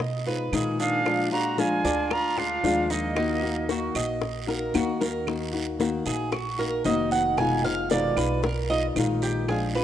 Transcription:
Already playing: upright bass B2, cuban tres D#5
0.00 muted nylon-string guitar stroke, high bongo, long guiro
0.26 nylon-string guitar G#3 D#4 F4, cuban tres B4, high bongo
0.52 upright bass A#2, nylon-string guitar D#3 G#3 D#4 F4, cuban tres G#4, high bongo, low bongo, short guiro, claves
0.79 trumpet D4, cuban tres G#4, flute F5, short guiro
1.05 nylon-string guitar F3 G#3 D4 F4, high bongo, long guiro, claves
1.31 nylon-string guitar G#3 D4 F4, cuban tres F4, trumpet F#4, flute A#5, high bongo
1.57 nylon-string guitar F3 G#3 D4 F4, trumpet F4, flute G#5, high bongo, short guiro
1.84 upright bass D2, nylon-string guitar G#3 D4 F4, cuban tres D4, high bongo, short guiro
2.10 trumpet F4, flute A#5, muted nylon-string guitar stroke, high bongo, long guiro, claves
2.37 nylon-string guitar G#3 D4 F4, trumpet D4, cuban tres F4, flute F5, high bongo
2.63 upright bass D#2, nylon-string guitar F3 G#3 D4 F4, high bongo, low bongo, short guiro
2.90 trumpet A#3, cuban tres D#4, flute D#5, short guiro
3.16 nylon-string guitar D#3 A#3 D#4 F#4, cuban tres D#4, high bongo, long guiro, claves
3.42 nylon-string guitar A#3 D#4 F#4, high bongo
3.69 nylon-string guitar D#3 A#3 D#4 F#4, cuban tres F#4, high bongo, short guiro
3.95 upright bass A#1, nylon-string guitar A#3 D#4 F#4, cuban tres D#5, high bongo, short guiro, claves
4.22 muted nylon-string guitar stroke, high bongo, long guiro
4.47 nylon-string guitar A#3 D#4 F#4, cuban tres A#4, high bongo
4.73 upright bass D#2, nylon-string guitar D#3 A#3 D#4 F#4, cuban tres F#4, low bongo, short guiro, claves
5.01 cuban tres A#4, low bongo, short guiro
5.26 nylon-string guitar D#3 A#3 D#4 F#4, high bongo, long guiro, claves
5.53 nylon-string guitar A#3 D#4 F#4, high bongo
5.79 nylon-string guitar D#3 A#3 D#4 F#4, high bongo, short guiro
6.06 upright bass A#1, nylon-string guitar A#3 D#4 F#4, cuban tres G#4, high bongo, short guiro
6.32 cuban tres F#4, muted nylon-string guitar stroke, high bongo, long guiro, claves
6.58 nylon-string guitar A#3 D#4 F#4, cuban tres A#4, high bongo
6.84 upright bass F1, nylon-string guitar D#3 A#3 D#4 F#4, cuban tres D#5, high bongo, low bongo, short guiro
7.11 cuban tres F#5, short guiro
7.37 nylon-string guitar B2 D#3 G#3 D#4 F4, cuban tres G#5, high bongo, long guiro, claves
7.64 nylon-string guitar G#3 D#4 F4, cuban tres F5, high bongo
7.90 nylon-string guitar B2 D#3 G#3 D#4 F4, cuban tres D5, high bongo, short guiro
8.16 upright bass B1, nylon-string guitar G#3 D#4 F4, cuban tres B4, high bongo, short guiro, claves
8.43 cuban tres A#4, muted nylon-string guitar stroke, high bongo, long guiro
8.70 nylon-string guitar G#3 D#4 F4, cuban tres D#5, high bongo
8.96 upright bass A#1, nylon-string guitar D#3 G#3 D#4 F4, high bongo, low bongo, short guiro, claves
9.22 cuban tres G4, short guiro
9.48 nylon-string guitar F3 G#3 D4 F4, cuban tres G#4, high bongo, long guiro, claves
9.75 nylon-string guitar G#3 D4 F4, cuban tres B4, high bongo

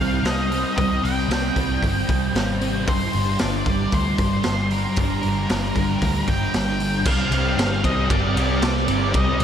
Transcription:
Already playing: distorted electric guitar C3 G3 C4, lead electric guitar F5
0.00 picked electric bass C2
0.23 picked electric bass C2, distorted electric guitar C3, snare, open hi-hat
0.27 distorted electric guitar G3 C4, lead electric guitar D#5
0.50 distorted electric guitar G3 C4, open hi-hat
0.75 picked electric bass C2, distorted electric guitar C3 G3 C4, lead electric guitar D#5, kick, open hi-hat
1.02 picked electric bass C2, distorted electric guitar G3 C4, lead electric guitar G5, open hi-hat
1.28 picked electric bass C2, distorted electric guitar C3 G3 C4, snare, open hi-hat
1.54 picked electric bass C2, distorted electric guitar G3 C4, kick, open hi-hat
1.82 picked electric bass G1, kick, open hi-hat
2.09 picked electric bass C2, kick, open hi-hat
2.33 picked electric bass G#1, distorted electric guitar C3 G3 C4, snare, open hi-hat
2.61 distorted electric guitar G3 C4, open hi-hat
2.87 picked electric bass G1, distorted electric guitar G2 D3 G3, lead electric guitar C5, kick, open hi-hat
3.13 picked electric bass G1, distorted electric guitar G3, open hi-hat
3.18 distorted electric guitar D3
3.39 picked electric bass G1, distorted electric guitar G2 D3, lead electric guitar D5, snare, open hi-hat
3.44 distorted electric guitar G3
3.66 picked electric bass G1, distorted electric guitar G3, kick, open hi-hat
3.71 distorted electric guitar D3
3.92 picked electric bass D2, lead electric guitar C5, kick, open hi-hat
4.18 picked electric bass G1, kick, open hi-hat
4.43 picked electric bass G1, distorted electric guitar G2 D3, snare, open hi-hat
4.48 distorted electric guitar G3
4.71 distorted electric guitar G3, lead electric guitar A#4, open hi-hat
4.75 distorted electric guitar D3
4.96 picked electric bass G1, distorted electric guitar G2 D3, lead electric guitar A#4, kick, open hi-hat
5.02 distorted electric guitar G3
5.23 picked electric bass G1, distorted electric guitar G3, open hi-hat
5.27 distorted electric guitar D3
5.49 picked electric bass G1, distorted electric guitar G2 D3 G3, snare, open hi-hat
5.75 picked electric bass G1, distorted electric guitar D3 G3, kick, open hi-hat
6.02 picked electric bass D2, kick, open hi-hat
6.27 picked electric bass G1, lead electric guitar G5, kick, open hi-hat
6.54 picked electric bass G1, distorted electric guitar G2 D3 G3, lead electric guitar G5, snare, open hi-hat
6.79 distorted electric guitar D3 G3, open hi-hat
7.04 picked electric bass C2, distorted electric guitar C3 G3 C4, lead electric guitar F5, kick, crash
7.31 picked electric bass C2, ride
7.58 picked electric bass G1, distorted electric guitar C3 G3 C4, snare, ride
7.84 picked electric bass C2, distorted electric guitar G3 C4, lead electric guitar D#5, kick, ride
8.10 picked electric bass G1, lead electric guitar D5, kick, ride
8.36 picked electric bass C2, ride
8.62 picked electric bass C2, distorted electric guitar C3 G3 C4, lead electric guitar D5, snare, ride
8.87 picked electric bass G1, distorted electric guitar G3 C4, ride
9.13 picked electric bass C2, distorted electric guitar C3 G3 C4, kick, ride
9.18 lead electric guitar D#5
9.40 picked electric bass C2, ride

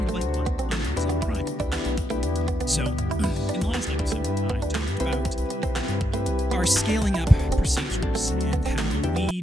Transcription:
Already playing: analog synth bass A1, ambient pad C3 F#3 A3 D4 F#4, synth keys D4 F#4 A4 C5
0.09 clean electric guitar A3, closed hi-hat, shaker
0.21 analog synth bass D2, muted clean electric guitar stroke, closed hi-hat, shaker
0.34 closed hi-hat, shaker
0.46 clean electric guitar B3, kick, closed hi-hat
0.59 analog synth bass A1, clean electric guitar C4, closed hi-hat, shaker
0.72 clean electric guitar A3, snare, clap, closed hi-hat, shaker
0.84 analog synth bass D2, closed hi-hat, shaker
0.96 analog synth bass E2, ambient pad D3 G3 B3 E4 G4, synth keys D4 E4 G4 B4, muted clean electric guitar stroke, closed hi-hat, shaker
1.09 clean electric guitar B3, closed hi-hat, shaker
1.22 clean electric guitar E4, kick, closed hi-hat, shaker
1.35 closed hi-hat, shaker
1.47 muted clean electric guitar stroke, closed hi-hat, shaker
1.60 analog synth bass D2, synth keys D4 E4 G4 B4, clean electric guitar D4, kick, closed hi-hat, shaker
1.72 clean electric guitar B3, snare, clap, closed hi-hat, shaker
1.85 analog synth bass B1, closed hi-hat, shaker
1.97 muted clean electric guitar stroke, kick, closed hi-hat, shaker
2.10 clean electric guitar A3, synth keys D4 E4 G4 B4, closed hi-hat, shaker
2.23 analog synth bass E2, muted clean electric guitar stroke, closed hi-hat, shaker
2.36 closed hi-hat, shaker
2.48 clean electric guitar B3, kick, closed hi-hat, shaker
2.60 analog synth bass B1, clean electric guitar B3, closed hi-hat, shaker
2.73 closed hi-hat, high tom, shaker
2.86 analog synth bass D2, clean electric guitar D4, closed hi-hat, mid tom, shaker
2.98 muted clean electric guitar stroke, closed hi-hat, mid tom, shaker
3.11 clean electric guitar E4, closed hi-hat, floor tom, shaker
3.23 analog synth bass G2, synth keys D4 E4 G4 B4, clean electric guitar E4, ambient pad E4 B4, kick, crash, shaker
3.36 muted clean electric guitar stroke, closed hi-hat, shaker
3.49 clean electric guitar D4, closed hi-hat, shaker
3.61 analog synth bass E2, kick, closed hi-hat, shaker
3.74 clean electric guitar B3, snare, clap, closed hi-hat, shaker
3.87 analog synth bass D2, closed hi-hat, shaker
3.99 synth keys D4 E4 G4 B4, muted clean electric guitar stroke, kick, closed hi-hat
4.12 clean electric guitar A3, closed hi-hat, shaker
4.24 analog synth bass G2, muted clean electric guitar stroke, closed hi-hat, shaker
4.37 closed hi-hat, shaker
4.49 clean electric guitar B3, kick, closed hi-hat
4.62 analog synth bass D2, clean electric guitar D4, closed hi-hat, shaker
4.75 clean electric guitar A3, snare, clap, closed hi-hat, shaker
4.87 analog synth bass G2, closed hi-hat, shaker
5.00 analog synth bass C2, ambient pad C3, synth keys C4 E4 G4 B4, muted clean electric guitar stroke, closed hi-hat, shaker
5.13 clean electric guitar B3, closed hi-hat, shaker
5.25 clean electric guitar C4, kick, closed hi-hat, shaker
5.38 closed hi-hat, shaker
5.50 muted clean electric guitar stroke, closed hi-hat, shaker
5.63 analog synth bass B1, clean electric guitar C4, synth keys C4 E4 G4 B4, kick, closed hi-hat, shaker
5.76 clean electric guitar B3, snare, clap, closed hi-hat, shaker
5.88 analog synth bass G2, closed hi-hat, shaker
6.01 muted clean electric guitar stroke, kick, closed hi-hat
6.13 clean electric guitar A3, synth keys C4 E4 G4 B4, closed hi-hat, shaker
6.26 analog synth bass C2, muted clean electric guitar stroke, closed hi-hat, shaker
6.39 closed hi-hat, shaker
6.51 clean electric guitar B3, synth keys B5, closed hi-hat
6.64 analog synth bass G2, clean electric guitar C4, closed hi-hat, shaker
6.77 synth keys A5, snare, clap, closed hi-hat, shaker
6.89 analog synth bass C2, clean electric guitar D4, closed hi-hat, shaker
7.02 synth keys G5, muted clean electric guitar stroke, kick, closed hi-hat, shaker
7.14 clean electric guitar E4, closed hi-hat, shaker
7.27 analog synth bass D2, ambient pad F#3 A3 D4 F#4, synth keys C4 D4 F#4 A4, clean electric guitar D4, kick, closed hi-hat, shaker
7.39 muted clean electric guitar stroke, closed hi-hat, shaker
7.52 clean electric guitar C4, closed hi-hat, shaker
7.65 analog synth bass C2, kick, closed hi-hat, shaker
7.77 clean electric guitar B3, snare, clap, closed hi-hat, shaker
7.90 analog synth bass A1, closed hi-hat, shaker
8.02 synth keys C4 D4 F#4 A4, muted clean electric guitar stroke, kick, closed hi-hat
8.15 clean electric guitar A3, closed hi-hat, shaker
8.28 analog synth bass D2, muted clean electric guitar stroke, closed hi-hat, shaker
8.41 closed hi-hat, shaker
8.53 clean electric guitar B3, kick, closed hi-hat
8.66 analog synth bass A1, clean electric guitar C4, closed hi-hat, shaker
8.78 clean electric guitar A3, snare, clap, closed hi-hat, shaker
8.91 analog synth bass D2, closed hi-hat, shaker
9.03 analog synth bass E2, ambient pad E3 G3 B3 G4, synth keys B3 D4 E4 G4, muted clean electric guitar stroke, closed hi-hat, shaker
9.16 clean electric guitar B3, closed hi-hat, shaker

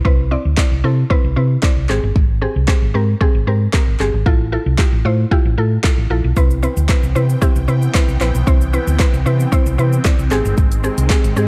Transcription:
0.05 fingered electric bass C2, synth pluck C4 E4 B4, kick
0.31 synth pluck C4 E4 D5
0.45 fingered electric bass D2
0.57 synth pluck C4 E4 D5, kick, snare, clap
0.72 fingered electric bass C2
0.84 fingered electric bass C3, synth pluck C4 E4 A4
1.10 synth pluck C4 E4 B4, kick
1.24 fingered electric bass C2
1.36 fingered electric bass C3, synth pluck C4 E4 B4
1.62 synth pluck C4 E4 D5, kick, snare, clap
1.77 fingered electric bass C2
1.89 fingered electric bass G#1, synth pluck C4 G4 G#4, clap
2.03 fingered electric bass G1
2.16 fingered electric bass G#1, kick
2.42 synth pluck C4 G4 G#4
2.56 fingered electric bass C2
2.68 synth pluck C4 G4 G#4, kick, snare, clap
2.82 fingered electric bass G#1
2.94 fingered electric bass G#2, synth pluck C4 G4 A#4
3.21 synth pluck C4 G4 G#4, kick
3.35 fingered electric bass G#1
3.47 fingered electric bass G#2, synth pluck C4 G4 A#4
3.73 synth pluck C4 G4 A#4, kick, snare, clap
3.87 fingered electric bass G#1
4.00 fingered electric bass G1, synth pluck C4 G4 G#4, clap
4.14 fingered electric bass G#1
4.26 fingered electric bass A1, synth pluck E4 F4 A4, kick
4.52 synth pluck E4 F4 A4
4.66 fingered electric bass C2
4.78 synth pluck E4 F4 G4, kick, snare, clap
4.93 fingered electric bass A1
5.05 fingered electric bass A2, synth pluck E4 F4 C5
5.31 synth pluck E4 F4 G4, kick
5.45 fingered electric bass A1
5.58 fingered electric bass A2, synth pluck E4 F4 A4
5.83 synth pluck E4 F4 A4, kick, snare, clap
5.98 fingered electric bass A1
6.10 fingered electric bass A#1, synth pluck E4 F4 A4
6.24 fingered electric bass B1
6.37 fingered electric bass C2, supersaw synth E3 B3 C4 G5, synth pluck C4 E4 B4, kick, shaker
6.51 shaker
6.63 synth pluck C4 E4 B4, shaker
6.77 fingered electric bass D2, shaker
6.88 synth pluck C4 E4 B4, kick, snare, clap, shaker
7.03 fingered electric bass C2, shaker
7.15 fingered electric bass C3, synth pluck C4 E4 B4, shaker
7.30 shaker
7.42 synth pluck C4 E4 G4, kick, shaker
7.56 fingered electric bass C2, shaker
7.68 fingered electric bass C3, synth pluck C4 E4 B4, shaker
7.82 shaker
7.94 synth pluck C4 E4 B4, kick, snare, clap, shaker
8.08 fingered electric bass C2, shaker
8.21 fingered electric bass A#1, synth pluck C4 E4 B4, clap, shaker
8.35 fingered electric bass B1, shaker
8.47 synth pluck C4 E4 C5, kick, shaker
8.61 shaker
8.73 synth pluck C4 E4 B4, shaker
8.87 fingered electric bass D2, shaker
8.99 synth pluck C4 E4 B4, kick, snare, clap, shaker
9.14 fingered electric bass C2, shaker
9.26 fingered electric bass C3, synth pluck C4 E4 B4, shaker
9.40 shaker
9.52 synth pluck C4 E4 C5, kick, shaker
9.66 fingered electric bass C2, shaker
9.78 fingered electric bass C3, synth pluck C4 E4 B4, shaker
9.93 shaker
10.04 synth pluck C4 E4 D5, kick, snare, clap, shaker
10.19 fingered electric bass C2, shaker
10.31 fingered electric bass G#1, supersaw synth D#3 G#3, synth pluck C4 G4 G#4, clap, shaker
10.45 fingered electric bass G1, shaker
10.58 fingered electric bass G#1, kick, shaker
10.72 closed hi-hat, shaker
10.84 synth pluck C4 G4 G#4, shaker
10.98 fingered electric bass C2, closed hi-hat, shaker
11.09 synth pluck C4 G4 G#4, kick, snare, clap, shaker
11.24 fingered electric bass G#1, closed hi-hat, shaker
11.36 fingered electric bass G#2, synth pluck C4 G4 G#4, shaker

